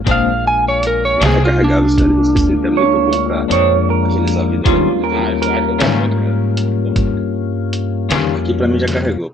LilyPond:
<<
  \new Staff \with { instrumentName = "Electric slide guitar" } { \time 12/8 \key bes \mixolydian \tempo 4. = 52 f''8 aes''16 des''16 bes'16 des''16 aes'16 f'16 d'2 r2 | r1. | }
  \new Staff \with { instrumentName = "Clean electric guitar" } { \time 12/8 \key bes \mixolydian r2. r8 des''4 des''8 bes'4 | f'8 bes'8 bes'2 r2. | }
  \new Staff \with { instrumentName = "Tonewheel organ" } { \time 12/8 \key bes \mixolydian <aes bes d' f'>1. | <ges aes ces' d'>8 <g bes des' f'>1~ <g bes des' f'>4. | }
  \new Staff \with { instrumentName = "Clean electric guitar" } { \time 12/8 \key bes \mixolydian <bes, aes c' d'>8 r4 <bes, aes c' d'>8 r2 r8 <bes, aes c' d'>8 r4 | <ees g des' f'>8 r4 <ees g des' f'>8 r2 r8 <ees g des' f'>8 r4 | }
  \new Staff \with { instrumentName = "Upright bass" } { \clef bass \time 12/8 \key bes \mixolydian bes,,4. c,4. d,4. f,4. | ees,4. aes,4. g,4. f,4. | }
  \new DrumStaff \with { instrumentName = "Drums" } \drummode { \time 12/8 <hh bd>4 hh8 <hh sn>4 <hh bd>8 <hh bd>4 hh8 hh4 hh8 | <hh bd>4 hh8 <hh sn>4 hh8 <hh bd>4 hh8 <hh sn>4 <hh sn>8 | }
>>